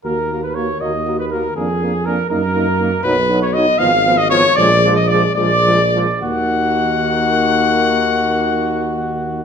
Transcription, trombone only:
\new Staff \with { instrumentName = "Trombone" } { \clef bass \time 6/8 \key ees \minor \tempo 4. = 76 bes8 bes8 bes8 bes8 bes8 bes8 | bes8 bes8 bes8 bes8 bes8 bes8 | fis8 fis8 fis8 f8 f8 f8 | f8 f8 f8 f8 f8 f8 |
ees2.~ | ees2. | }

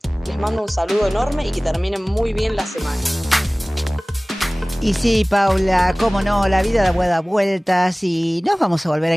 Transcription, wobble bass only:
\new Staff \with { instrumentName = "Wobble bass" } { \clef bass \time 4/4 \key c \major \tempo 4 = 141 e,,8 d,8. r4 e,,4 f,,8. | r4 e,,8 e,,8 r8 b,,8 e,8 d,8 | e,,8 d,8. r4 e,,4 f,,8. | r4 e,,8 e,,8 e,,4 b,,8 e,,8 |
e,,8 r2. r8 | }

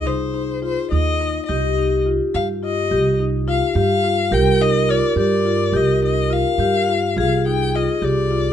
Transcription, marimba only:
\new Staff \with { instrumentName = "Marimba" } { \time 5/8 \key c \minor \tempo 4 = 106 ees'8 ees'8 f'8 ees'8 ees'8 | g'8 ees'8 f'8 g'8 f'8 | g'8 ees'8 f'8 g'8 f'8 | g'8 ees'8 f'8 g'8 f'8 |
g'8 ees'8 f'8 g'8 f'8 | f'8 ees'8 f'8 g'8 f'8 | }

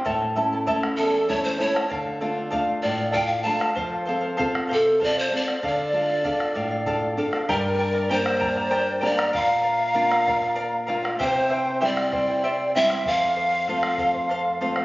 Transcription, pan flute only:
\new Staff \with { instrumentName = "Pan flute" } { \time 6/8 \key d \minor \tempo 4. = 65 r4. a'8 cis''16 c''16 cis''8 | r4. d''8 g''16 f''16 a''8 | r4. a'8 d''16 c''16 d''8 | d''2~ d''8 r8 |
bes'4 c''4. d''8 | f''2~ f''8 r8 | c''4 d''4. e''8 | f''2~ f''8 r8 | }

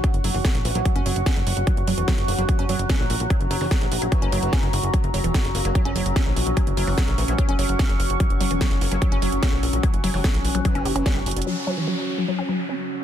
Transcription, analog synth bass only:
\new Staff \with { instrumentName = "Analog synth bass" } { \clef bass \time 4/4 \key fis \major \tempo 4 = 147 r16 fis,,16 fis,,16 fis,,16 r16 ais,,16 ais,,16 ais,,16 r16 fis,,16 fis,,16 fis,,16 r16 fis,,16 fis,,16 fis,,16 | r16 fis,,16 fis,,16 e,,16 r16 fis,,16 fis,,16 fis,,16 r16 fis,,16 fis,,16 fis,,16 r16 ais,,16 ais,,16 ais,,16 | r16 fis,,16 fis,,16 fis,,16 r16 ais,,16 ais,,16 ais,,16 r16 fis,,16 fis,,16 fis,,16 r16 fis,,16 fis,,16 fis,,16 | r16 fis,,16 fis,,16 e,,16 r16 fis,,16 fis,,16 fis,,16 r16 fis,,16 fis,,16 fis,,16 r16 ais,,16 ais,,16 ais,,16 |
r16 fis,,16 fis,,16 fis,,16 r16 ais,,16 ais,,16 ais,,16 r16 fis,,16 fis,,16 fis,,16 r16 fis,,16 fis,,16 fis,,16 | r16 fis,,16 fis,,16 e,,16 r16 fis,,16 fis,,16 fis,,16 r16 fis,,16 fis,,16 fis,,16 r16 ais,,16 ais,,16 ais,,16 | r16 fis,,16 fis,,16 fis,,16 r16 ais,,16 ais,,16 ais,,16 r16 fis,,16 fis,,16 fis,,16 r16 fis,,16 fis,,16 fis,,16 | r1 | }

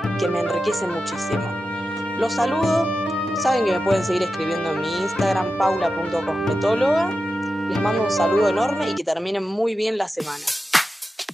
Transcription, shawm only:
\new Staff \with { instrumentName = "Shawm" } { \time 3/4 \key g \minor \tempo 4 = 140 g'8 d''8 c''8 bes'8 a'8 g'8 | bes'2. | d''8 d''8 ees''4 c''8 bes'8 | a'8 a'8 g'4 bes'8 a'8 |
g'8 d''8 c''8 bes'8 a'8 r8 | bes'2~ bes'8 r8 | g'8 d''8 c''8 bes'8 bes'8 a'8 | }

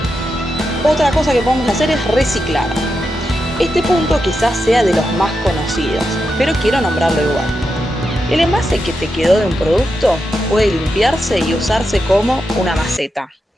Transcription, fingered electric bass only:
\new Staff \with { instrumentName = "Fingered electric bass" } { \clef bass \time 4/4 \key e \minor \tempo 4 = 111 e,,8 e,,8 e,,8 e,,8 e,,8 e,,8 e,,8 a,,8 | e,,8 a,,8 e,,8 e,,8 e,,8 e,,8 e,,8 a,,8 | a,,8 a,,8 a,,8 a,,8 a,,8 a,,8 a,,8 d,8 | b,,8 e,8 b,,8 b,,8 b,,8 b,,8 b,,4 |
e,,4. g,,8 a,,4. b,,8 | e,,4. g,,8 a,,4. b,,8 | }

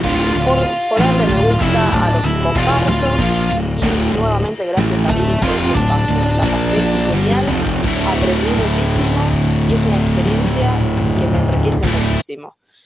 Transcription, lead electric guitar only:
\new Staff \with { instrumentName = "Lead electric guitar" } { \time 6/8 \key d \minor \tempo 4. = 60 <f' f''>4. <f' f''>4 <e' e''>8 | <d' d''>8 <e' e''>8 <f' f''>8 <f' f''>4 r8 | r2 <a a'>8 <f' f''>8 | <d' d''>2 r4 |
r2. | r2. | }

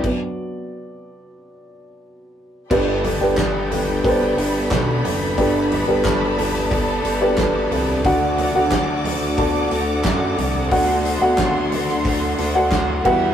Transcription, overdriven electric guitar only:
\new Staff \with { instrumentName = "Overdriven electric guitar" } { \time 4/4 \key g \major \tempo 4 = 90 r1 | <g b d' a'>8 <b d' a'>8 <g b d' a'>8 <b d' a'>8 <g b d' a'>8 <b d' a'>8 <g b d' a'>8 <b d' a'>8 | <g b d' a'>8 <b d' a'>8 <g b d' a'>8 <b d' a'>8 <g b d' a'>8 <b d' a'>8 <g b d' a'>8 <b d' a'>8 | <d fis a d' fis'>8 <a d' fis'>8 <fis a d' fis'>8 <a d' fis'>8 <d fis a d' fis'>8 <a d' fis'>8 <fis a d' fis'>8 <a d' fis'>8 |
<d fis a d' fis'>8 <a d' fis'>8 <fis a d' fis'>8 <a d' fis'>8 <d fis a d' fis'>8 <a d' fis'>8 <fis a d' fis'>8 <e g e' fis'>8 | }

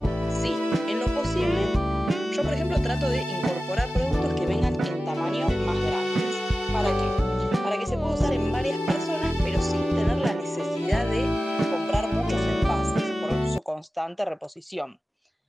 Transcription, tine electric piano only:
\new Staff \with { instrumentName = "Tine electric piano" } { \time 4/4 \key a \mixolydian \tempo 4 = 88 <a e' g' d''>4.~ <a e' g' d''>16 r16 <g a e' d''>4. <d b fis' e''>8~ | <d b fis' e''>4~ <d b fis' e''>16 r8. <d b e' fis' d''>4.~ <d b e' fis' d''>16 r16 | <g fis' a' b'>4.~ <g fis' a' b'>16 r16 <g a' cis'' fis''>4.~ <g a' cis'' fis''>16 r16 | <e d' fis' g'>4.~ <e d' fis' g'>16 r16 <e d' fis' g'>4.~ <e d' fis' g'>16 r16 |
<a e' g' cis'' d''>4.~ <a e' g' cis'' d''>16 r16 <g a e' cis'' d''>4. <d b fis' e''>8 | }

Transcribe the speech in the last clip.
Sí, en lo posible. Yo, por ejemplo, trato de incorporar productos que vengan en tamaños más grandes. ¿Para qué? Para que se pueda usar en varias personas, pero sin tener la necesidad de comprar muchos envases por su constante reposición.